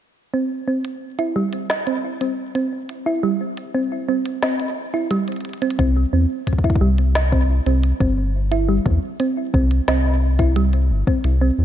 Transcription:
0.34 synth arpeggio sound C4
0.68 synth arpeggio sound C4
0.85 closed hi-hat
1.19 synth arpeggio sound E4, closed hi-hat
1.36 synth arpeggio sound G3
1.53 closed hi-hat
1.70 snare
1.87 synth arpeggio sound C4, closed hi-hat
2.21 synth arpeggio sound C4, closed hi-hat
2.55 synth arpeggio sound C4, closed hi-hat
2.89 closed hi-hat
3.06 synth arpeggio sound E4
3.23 synth arpeggio sound G3
3.57 closed hi-hat
3.74 synth arpeggio sound C4
4.09 synth arpeggio sound C4
4.26 closed hi-hat
4.43 synth arpeggio sound C4, snare
4.60 closed hi-hat
4.94 synth arpeggio sound E4
5.11 synth arpeggio sound G3, closed hi-hat
5.28 closed hi-hat
5.32 closed hi-hat
5.36 closed hi-hat
5.41 closed hi-hat
5.45 closed hi-hat
5.49 closed hi-hat
5.53 closed hi-hat
5.58 closed hi-hat
5.62 synth arpeggio sound C4, closed hi-hat
5.70 closed hi-hat
5.79 analog synth bass C2, synth arpeggio sound C4, kick, closed hi-hat
6.13 analog synth bass E2, synth arpeggio sound C4
6.47 kick, closed hi-hat
6.53 kick
6.58 kick
6.64 synth arpeggio sound E4, kick
6.70 kick
6.75 kick
6.81 analog synth bass C2, synth arpeggio sound G3
6.98 closed hi-hat
7.15 snare, closed hi-hat
7.32 synth arpeggio sound C4, kick
7.66 analog synth bass C2, synth arpeggio sound C4, closed hi-hat
7.83 closed hi-hat
8.00 analog synth bass G1, synth arpeggio sound C4, kick, closed hi-hat
8.52 synth arpeggio sound E4, closed hi-hat
8.69 synth arpeggio sound G3
8.86 analog synth bass E2, kick
9.20 synth arpeggio sound C4, closed hi-hat
9.54 analog synth bass C2, synth arpeggio sound C4, kick
9.71 closed hi-hat
9.88 analog synth bass C2, synth arpeggio sound C4, snare, closed hi-hat
10.39 synth arpeggio sound E4, kick, closed hi-hat
10.56 synth arpeggio sound G3, closed hi-hat
10.73 closed hi-hat
10.90 analog synth bass G1
11.07 synth arpeggio sound C4, kick
11.24 analog synth bass C2, closed hi-hat
11.41 synth arpeggio sound C4
11.58 analog synth bass E2

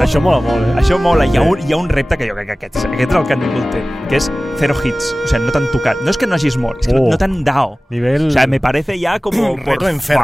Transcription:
Already playing: tenor saxophone D#4
0.00 upright bass A#1
0.12 upright bass A#1, upright piano G#3 C4 C#4 D#4
0.45 upright piano G#3 C4 C#4 E4, tenor saxophone F4
0.54 upright piano F4
0.81 tenor saxophone G4
1.11 upright bass G#1, upright piano F3 A#3 C4 D#4, tenor saxophone F4
2.75 upright piano A#2 G#3 C4 C#4 D#4
3.08 upright piano A#2 G#3 C4 C#4 D#4 G#5
3.41 upright piano F2 G3 A3 C4 C#4 G5
3.50 upright piano D#4
3.62 upright piano F5
3.75 upright piano D#5
4.01 upright piano A#2 F3
4.06 upright piano G#3 C4
4.11 upright piano C#4 D#4, tenor saxophone A#4

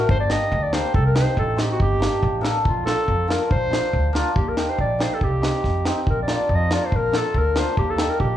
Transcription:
0.09 upright bass G1, clarinet C5, kick
0.20 clarinet D5
0.30 hammered dulcimer A#3 D4 G4, clarinet D#5, snare
0.52 upright bass D2, kick
0.62 clarinet D5
0.73 hammered dulcimer A#3 D4 G4, clarinet C5, snare
0.94 upright bass C2, clarinet A4, kick
1.06 clarinet A#4
1.15 hammered dulcimer C4 D#4 G4, clarinet C5, snare
1.37 upright bass A1, clarinet A4, kick
1.56 hammered dulcimer C4 D#4 G4, snare
1.61 clarinet G4
1.71 clarinet F#4
1.80 upright bass G1, clarinet G4, kick
1.99 hammered dulcimer A#3 D4 G4, snare
2.23 upright bass A1, kick
2.41 hammered dulcimer A#3 D4 A4, snare
2.64 upright bass A#1, clarinet F4, kick
2.85 hammered dulcimer A#3 D4 F4, clarinet A4, snare
3.08 upright bass F2, kick
3.28 hammered dulcimer A#3 D4 F4, clarinet A#4, snare
3.51 upright bass A#1, clarinet C5, kick
3.70 hammered dulcimer A#3 D4 F4, snare
3.93 upright bass D2, kick
4.13 hammered dulcimer A#3 D4 F4, snare
4.36 upright bass D#2, clarinet G4, kick
4.49 clarinet A#4
4.57 hammered dulcimer A#3 D#4 G4, snare
4.70 clarinet C5
4.79 upright bass A#1, clarinet D5, kick
4.99 hammered dulcimer A#3 D#4 G4, clarinet C5, snare
5.14 clarinet A4
5.21 upright bass C2, clarinet G4, kick
5.42 hammered dulcimer C4 D#4 G4, snare
5.64 upright bass F2, kick, snare
5.85 hammered dulcimer C4 D#4 G4, snare
6.07 upright bass A#1, clarinet A#4, kick
6.22 clarinet D5
6.28 hammered dulcimer A#3 D4 F4, snare
6.34 clarinet D5
6.49 upright bass F2, kick
6.55 clarinet D#5
6.71 hammered dulcimer A#3 D4 F4, clarinet D5, snare
6.85 clarinet C5
6.92 upright bass A#1, clarinet A#4, kick
7.12 hammered dulcimer A#3 D4 F4, snare
7.17 clarinet A4
7.34 upright bass D2, clarinet A#4, kick
7.56 hammered dulcimer A#3 D4 F4, clarinet C5, snare
7.77 upright bass D#2, clarinet G4, kick
7.90 clarinet A4
7.96 hammered dulcimer A#3 D#4 G4, snare
8.10 clarinet A#4
8.20 upright bass A#1, clarinet G4, kick

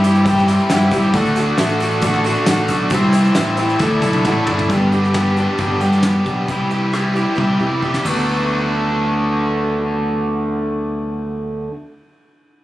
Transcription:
Already playing: picked electric bass G2, tonewheel organ C5 G5 E6
0.04 overdriven electric guitar C3 E3 G3, twelve-string acoustic guitar C4 E4 G4, closed hi-hat, shaker
0.15 closed hi-hat, shaker
0.25 twelve-string acoustic guitar C3 G3 C4 E4 G4, overdriven electric guitar E3, reed electric piano G4 C5 E5 G5, kick, closed hi-hat, shaker
0.38 snare
0.47 overdriven electric guitar E3 G3, twelve-string acoustic guitar C4 E4 G4, reed electric piano E5, snare, closed hi-hat, shaker
0.52 overdriven electric guitar C3
0.58 closed hi-hat
0.69 picked electric bass G2, overdriven electric guitar E3, twelve-string acoustic guitar G3 C4 E4 G4, reed electric piano G4 C5 E5 F#5 G5, snare, closed hi-hat, shaker
0.81 closed hi-hat
0.91 picked electric bass G2, twelve-string acoustic guitar C4 E4 G4, reed electric piano C6, kick, closed hi-hat, shaker
0.96 overdriven electric guitar G3
1.02 closed hi-hat
1.13 picked electric bass D2, twelve-string acoustic guitar D3 A3 D4 F#4 A4, reed electric piano F#4 A4 D5 F#5, tonewheel organ A4 F#5 D6, kick, closed hi-hat, shaker
1.25 closed hi-hat
1.36 twelve-string acoustic guitar F#4 A4, closed hi-hat, shaker
1.40 overdriven electric guitar A3, twelve-string acoustic guitar D4
1.57 picked electric bass A1, overdriven electric guitar D3, twelve-string acoustic guitar A3 D4 F#4, reed electric piano F#4 A4 D5 E5, snare, closed hi-hat, shaker
1.62 twelve-string acoustic guitar A4
1.69 closed hi-hat
1.80 twelve-string acoustic guitar D4 F#4 A4, closed hi-hat, shaker
1.84 overdriven electric guitar D3 A3
1.91 closed hi-hat, shaker
2.02 twelve-string acoustic guitar D3 A3 D4 F#4 A4, reed electric piano F#4 A4 D5 F#5, kick, closed hi-hat, shaker
2.14 snare
2.24 overdriven electric guitar A3, twelve-string acoustic guitar F#4 A4, closed hi-hat, shaker
2.28 overdriven electric guitar D3, twelve-string acoustic guitar D4
2.35 closed hi-hat
2.46 picked electric bass A1, overdriven electric guitar D3, twelve-string acoustic guitar A3 D4 F#4 A4, reed electric piano F#4 A4 D5 F#5, snare, closed hi-hat, shaker
2.57 closed hi-hat
2.68 picked electric bass B1, twelve-string acoustic guitar F#4 A4, kick, closed hi-hat, shaker
2.73 overdriven electric guitar A3, twelve-string acoustic guitar D4
2.90 picked electric bass C2, twelve-string acoustic guitar C3 G3 C4, overdriven electric guitar E3, reed electric piano E4 G4 C5 E5, tonewheel organ C5 G5 E6, kick, closed hi-hat, shaker
2.94 twelve-string acoustic guitar E4 C5
3.13 twelve-string acoustic guitar C4 E4 C5, closed hi-hat, shaker
3.17 overdriven electric guitar G3
3.24 closed hi-hat, shaker
3.35 picked electric bass A1, overdriven electric guitar E3, twelve-string acoustic guitar G3 C4 E4 C5, reed electric piano E4 G4 C5 E5, snare, closed hi-hat, shaker
3.57 overdriven electric guitar G3, twelve-string acoustic guitar C4 E4 C5, closed hi-hat, shaker
3.61 overdriven electric guitar C3 E3
3.69 closed hi-hat, shaker
3.79 picked electric bass D2, twelve-string acoustic guitar D3 A3 D4 E4 A4, reed electric piano E4 A4 D5 E5, tonewheel organ D5 A5, kick, snare, shaker
4.02 picked electric bass B1, overdriven electric guitar D3 A3, twelve-string acoustic guitar E4 A4, high tom, shaker
4.06 twelve-string acoustic guitar D4
4.13 high tom, shaker
4.24 picked electric bass A1, overdriven electric guitar D3, twelve-string acoustic guitar A3 D4, reed electric piano E4 A4 D5 F#5, mid tom, shaker
4.28 twelve-string acoustic guitar E4 A4
4.47 picked electric bass G1, twelve-string acoustic guitar E4 A4, floor tom
4.51 overdriven electric guitar A3, twelve-string acoustic guitar D4
4.59 floor tom, shaker
4.70 picked electric bass G1, twelve-string acoustic guitar G2 D3 G3 B3 D4 G4, kick, closed hi-hat
4.91 twelve-string acoustic guitar G3 B3 D4 G4, closed hi-hat
5.04 snare
5.14 twelve-string acoustic guitar G3 B3 D4, snare, closed hi-hat
5.19 twelve-string acoustic guitar G4
5.37 twelve-string acoustic guitar G3 B3 D4 G4, closed hi-hat
5.58 picked electric bass G1, twelve-string acoustic guitar G2 D3 G3 B3 D4 G4, kick, closed hi-hat
5.80 picked electric bass G2, twelve-string acoustic guitar G3 B3 D4 G4, closed hi-hat
5.92 snare
6.03 twelve-string acoustic guitar G3 B3 D4 G4, snare, closed hi-hat
6.24 picked electric bass B1, twelve-string acoustic guitar G3 B3 D4 G4, kick, closed hi-hat
6.47 picked electric bass C2, twelve-string acoustic guitar C3 G3 C4 E4 G4, overdriven electric guitar E3, kick, closed hi-hat
6.68 twelve-string acoustic guitar C4 E4 G4, closed hi-hat
6.74 overdriven electric guitar G3
6.92 overdriven electric guitar E3, twelve-string acoustic guitar G3 C4 E4 G4, cross-stick, closed hi-hat
7.13 twelve-string acoustic guitar C4 E4 G4, closed hi-hat
7.19 overdriven electric guitar G3
7.35 picked electric bass C2, twelve-string acoustic guitar C3 G3 C4 E4 G4, kick
7.40 overdriven electric guitar E3 G3 E4 G4
7.59 picked electric bass C3, twelve-string acoustic guitar C4 E4 G4, kick
7.64 overdriven electric guitar G3
7.82 overdriven electric guitar E3, twelve-string acoustic guitar G3 C4 E4 G4, kick
7.94 snare
8.00 twelve-string acoustic guitar D3
8.04 picked electric bass D2, overdriven electric guitar D3 A3 F#4, twelve-string acoustic guitar F#3 B3, kick, ride
8.10 twelve-string acoustic guitar D4 A4

